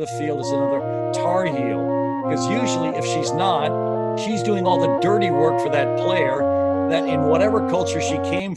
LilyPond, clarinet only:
\new Staff \with { instrumentName = "Clarinet" } { \time 3/4 \key bes \minor \tempo 4 = 86 f''8 bes''8 f''8 bes''8 f''8 bes''8 | f''8 a''8 f''8 a''8 f''8 a''8 | f''8 bes''8 f''8 bes''8 f''8 bes''8 | f''8 ges''8 f''8 ges''8 f''8 ges''8 | }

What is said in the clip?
the field as another Tar Heel. Because usually, if she's not, she's doing all the dirty work for that player that in whatever culture she came